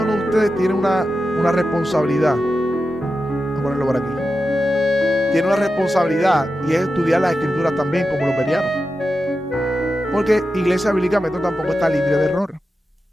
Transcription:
Already playing: E1 E2
0.00 B3 A4
0.27 A3 G#4
0.55 B3 F#4
0.82 G#3 G#4
1.09 B3
1.36 G#3
1.64 E4
1.91 B3 F#4
2.18 G#3
2.44 B3
2.73 E4
3.01 C#2 G#4
3.29 C#4
3.60 B3
3.90 C#4
4.19 G#3 C#5
4.47 C#4
4.75 G#4
5.01 E4
5.28 C#4
5.54 G#3 D#5
5.80 G#4 C#5
6.07 E4 B4
6.34 F#1 A4
6.60 C#4
6.87 B3
7.14 C#4
7.42 F#3
7.69 C#4
7.93 F#4 C#5
8.20 C#4 E5
8.47 F#3 D#5
8.74 C#4
9.00 F#4 C#5
9.27 C#4
9.51 B1 B4
9.79 D#4
10.05 C#4 A4
10.31 D#4 G#4
10.61 F#3
10.88 D#4
11.11 F#4
11.36 D#4 A4
11.63 F#3 C#5
11.90 D#4
12.16 F#4

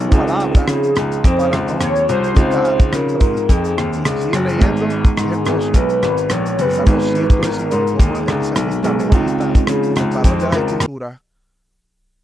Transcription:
Already playing: G#2 D#3 B3 D#4
0.00 shaker
0.10 C#2 C#3 C4 D#4 F4, kick, closed hi-hat, shaker
0.14 G#4
0.27 shaker
0.40 G#3, closed hi-hat, shaker
0.55 kick, shaker
0.57 shaker
0.68 C#3 F3 G#4, cross-stick, closed hi-hat, shaker
0.83 shaker
0.96 C#2 G#3, cross-stick, closed hi-hat, shaker
1.12 shaker
1.24 F2 C4 C5, kick, closed hi-hat, shaker
1.39 shaker
1.53 C#2 F3, cross-stick, closed hi-hat, shaker
1.68 shaker
1.80 D#2 G#3 C#5, cross-stick, closed hi-hat, shaker
1.96 shaker
2.09 C2 F3 C5, closed hi-hat, shaker
2.24 shaker
2.34 C#2 C#3 C4 D#4 F4, kick, closed hi-hat, shaker
2.39 G#4
2.52 shaker
2.65 G#3, closed hi-hat, shaker
2.80 kick, shaker
2.93 C#3 F3 A#4, cross-stick, closed hi-hat, shaker
3.09 shaker
3.20 G#2 G#3, kick, closed hi-hat, shaker
3.37 shaker
3.49 F2 C4 G#4, kick, closed hi-hat, shaker
3.65 shaker
3.78 D#2 F3, cross-stick, closed hi-hat, shaker
3.93 shaker
4.05 C#2 G#3, cross-stick, closed hi-hat, shaker
4.21 shaker
4.33 F#1 F3, cross-stick, closed hi-hat, shaker
4.49 shaker
4.59 G#1 G#2 G#3 B3 D#4, kick, closed hi-hat, shaker
4.63 D#4 G#4
4.77 shaker
4.90 B3, closed hi-hat, shaker
5.05 kick, shaker
5.17 G#2 D#3 G#4, cross-stick, closed hi-hat, shaker
5.33 shaker
5.45 G#1 B3, cross-stick, closed hi-hat, shaker
5.61 shaker
5.74 B1 D#4 B4, kick, closed hi-hat, shaker
5.89 shaker
6.03 G#1 D#3, cross-stick, closed hi-hat, shaker
6.17 shaker
6.30 A#1 B3 C#5, cross-stick, closed hi-hat, shaker
6.46 shaker
6.59 F#1 D#3 B4, closed hi-hat, shaker
6.74 shaker
6.84 G#1 G#2 G#3 B3 D#4, kick, closed hi-hat, shaker
6.89 G#4
7.02 shaker
7.15 B3, closed hi-hat, shaker
7.30 kick, shaker
7.43 D#3 A#4, cross-stick, closed hi-hat, shaker
7.58 shaker
7.71 G#2 B3, closed hi-hat, shaker
7.87 shaker
7.99 D#2 D#4 G#4, kick, closed hi-hat, shaker
8.15 shaker
8.28 C#2 D#3, cross-stick, closed hi-hat, shaker
8.43 shaker
8.55 B1 B3, cross-stick, closed hi-hat, shaker
8.71 shaker
8.83 B1 D#3 G#3 B3 D#4 G#4, closed hi-hat, shaker
8.99 shaker
9.10 C#2 C#3 G#3 C4 D#4, kick, closed hi-hat, shaker
9.15 F4
9.27 shaker
9.41 G#3, closed hi-hat, shaker
9.55 kick, shaker
9.67 C#3 F3, cross-stick, closed hi-hat, shaker
9.72 G#4
9.83 shaker
9.96 C#2 G#3, cross-stick, closed hi-hat, shaker
9.97 shaker
10.11 shaker
10.13 shaker
10.24 F2 C4 C5, kick, closed hi-hat, shaker
10.40 shaker
10.52 C#2 F3 A#4, cross-stick, closed hi-hat, shaker
10.68 shaker
10.80 D#2 G#3, cross-stick, closed hi-hat, shaker

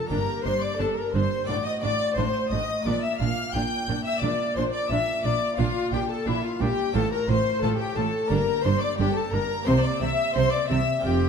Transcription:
Already playing: A4 A5
0.07 A#3 D4 G4
0.11 G1 G2 A#4 A#5
0.45 G1 G2 D4 C5 C6
0.62 D5 D6
0.80 G1 G2 D4 A4 A5
0.97 A#4 A#5
1.14 G1 G2 D4 C5 C6
1.44 C4 D4 F#4 D5
1.48 A1 A2 D4 D5 D6
1.65 D#5 D#6
1.82 A1 A2 D4 D5 D6
2.16 A1 A2 D4 C5 C6
2.50 A1 A2 D4 D#5 D#6
2.81 A#3 D4 D5
2.86 A#1 A#2 D4 D5 D6
3.02 E5 E6
3.19 A#1 A#2 D4 F5 F6
3.53 A#1 A#2 D4 G5 G6
3.88 A#1 A#2 D4
4.04 E5 E6
4.21 A#1 A#2 D4 D5 D6
4.56 A#1 A#2 D4 C5 C6
4.73 D5 D6
4.90 A#1 A#2 D4 E5 E6
5.24 A#1 A#2 D4 D5 D6
5.56 A#1 A#2 D4 F4 F5
5.92 A#1 A#2 D4 G4 G5
6.09 A4 A5
6.26 A#1 A#2 D4 E4 E5
6.44 F4 F5
6.61 A#1 A#2 D4 G4 G5
6.92 A1 A2 C4 F4 A4 A5
7.12 A#4 A#5
7.28 A1 A2 F4 C5 C6
7.62 A1 A2 F4 A4 A5
7.80 G4 G5
7.96 A1 A2 F4 A4 A5
8.26 A#3 D4 G4
8.31 G1 G2 D4 A#4 A#5
8.64 G1 G2 D4 C5 C6
8.81 D5 D6
8.98 G1 G2 D4 G4 G5
9.15 A4 A5
9.32 G1 G2 D4 A#4 A#5
9.62 A#3 C4 G4
9.67 C2 C3 C4 C5 C6
9.84 D5 D6
10.01 C2 C3 C4 E5 E6
10.35 C2 C3 C4 C5 C6
10.52 D5 D6
10.69 C2 C3 C4 E5 E6
10.99 C4 F4
11.04 F1 F2 C4 G4 G5

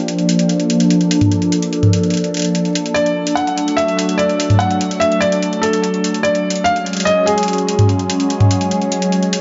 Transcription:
Already playing: F3 A#3 D4
0.08 A4, closed hi-hat
0.19 closed hi-hat
0.29 closed hi-hat
0.39 closed hi-hat
0.49 closed hi-hat
0.60 closed hi-hat
0.70 closed hi-hat
0.80 closed hi-hat
0.90 closed hi-hat
1.01 closed hi-hat
1.11 closed hi-hat
1.21 closed hi-hat, mid tom
1.32 closed hi-hat
1.42 closed hi-hat
1.52 closed hi-hat
1.62 closed hi-hat
1.73 closed hi-hat
1.83 closed hi-hat, mid tom
1.93 closed hi-hat
2.03 closed hi-hat
2.10 closed hi-hat
2.14 closed hi-hat
2.17 closed hi-hat
2.24 closed hi-hat
2.34 closed hi-hat
2.37 closed hi-hat
2.39 closed hi-hat
2.42 closed hi-hat
2.45 closed hi-hat
2.55 closed hi-hat
2.65 closed hi-hat
2.75 closed hi-hat
2.86 closed hi-hat
2.94 D5, closed hi-hat
3.06 closed hi-hat
3.27 closed hi-hat
3.35 F#3 A3 F#5, closed hi-hat
3.47 closed hi-hat
3.58 closed hi-hat
3.68 closed hi-hat
3.77 E5, closed hi-hat
3.88 closed hi-hat
3.99 closed hi-hat
4.09 closed hi-hat
4.18 D5, closed hi-hat
4.29 closed hi-hat
4.40 closed hi-hat
4.50 closed hi-hat, mid tom
4.59 F#5, closed hi-hat
4.71 closed hi-hat
4.81 closed hi-hat
4.91 closed hi-hat
5.00 E5, closed hi-hat
5.12 closed hi-hat
5.21 D5, closed hi-hat
5.32 closed hi-hat
5.43 closed hi-hat
5.53 closed hi-hat
5.62 A4, closed hi-hat
5.73 closed hi-hat
5.84 closed hi-hat
5.94 closed hi-hat
6.04 closed hi-hat
6.14 closed hi-hat
6.23 D5, closed hi-hat
6.35 closed hi-hat
6.50 closed hi-hat
6.56 closed hi-hat
6.64 F#3 G#3 C#4 G#4 F5, closed hi-hat
6.76 closed hi-hat
6.86 closed hi-hat
6.93 closed hi-hat
6.97 closed hi-hat
7.00 closed hi-hat
7.05 D#5, closed hi-hat
7.26 G#4, closed hi-hat
7.38 closed hi-hat
7.43 closed hi-hat
7.48 closed hi-hat
7.53 closed hi-hat
7.58 closed hi-hat
7.69 closed hi-hat
7.79 closed hi-hat, mid tom
7.89 closed hi-hat
7.99 closed hi-hat
8.10 closed hi-hat
8.20 closed hi-hat
8.30 closed hi-hat
8.40 closed hi-hat, mid tom
8.51 closed hi-hat
8.61 closed hi-hat
8.71 closed hi-hat
8.82 closed hi-hat
8.92 closed hi-hat
9.02 closed hi-hat
9.12 closed hi-hat
9.23 closed hi-hat
9.33 closed hi-hat

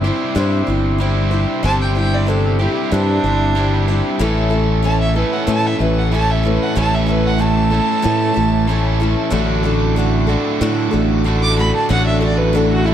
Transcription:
Already playing: G1 G2
0.04 G3 C4 D4 E4 G4 C5
0.35 G2 G3 D4 E4 C5
0.67 G1 D4 E4 C5
0.98 G3 C4 D4 E4 C5
1.02 G4
1.31 D4 E4 C5
1.63 G1 G3 C4 D4 E4 G4 C5 A5
1.81 G5
1.95 D4 E4 C5 G5
2.14 D5
2.27 G3 D4 E4 A4 C5
2.45 G4
2.59 G3 C4 D4 E4 G4 C5
2.91 G2 G3 D4 E4 C5
3.24 G1 D4 E4 C5
3.55 G3 C4 D4 E4 C5
3.59 G4
3.88 D4 E4 C5
4.18 A1 A2 E3 A3 C#4 E4 A4 C#5 E5 A5
4.50 A3 C#4 E4 A4
4.83 A3 C#4 E4 A4 A5
5.01 E5
5.14 A3 C#4 E4 A4 B4
5.19 A2 E3
5.33 F#5
5.47 A2 E3 A3 C#4 E4 A4 A5
5.67 E5
5.79 A1 A3 C#4 E4 A4 B4
5.98 F#5
6.12 A2 E3 A3 C#4 E4 A4 A5
6.31 E5
6.43 A3 C#4 E4 A4 B4
6.62 F#5
6.75 A1 A2 E3 A3 C#4 E4 A4 A5
6.94 E5
7.07 A3 C#4 E4 A4 B4
7.27 F#5
7.38 A3 C#4 E4 A4 A5
7.71 A2 E3 A3 C#4 E4 A4
8.02 A2 E3 A3 C#4 E4 A4
8.34 A1 A3 C#4 E4 A4
8.67 A2 E3 A3 C#4 E4 A4
9.00 A3 C#4 E4 A4
9.30 A1 A2 D3 A3 D4 F#4 A4 D5 F#5
9.63 A3 D4 F#4 A4
9.96 A3 D4 F#4 A4
10.27 D3 A3 D4 F#4 A4
10.31 A2
10.61 A2 D3 A3 D4 F#4 A4
10.91 A1 A3 D4 F#4 A4
11.24 A2 D3 A3 D4 F#4 A4
11.42 D6
11.57 A3 D4 F#4 A4 B5
11.76 A5
11.89 A1 A2 D3 A3 D4 F#4 A4 F#5
12.06 E5
12.21 A3 D4 F#4 A4 D5
12.38 B4
12.53 A3 D4 F#4 A4
12.70 F#4
12.85 A2 D3 A3 D4 E4 F#4 A4

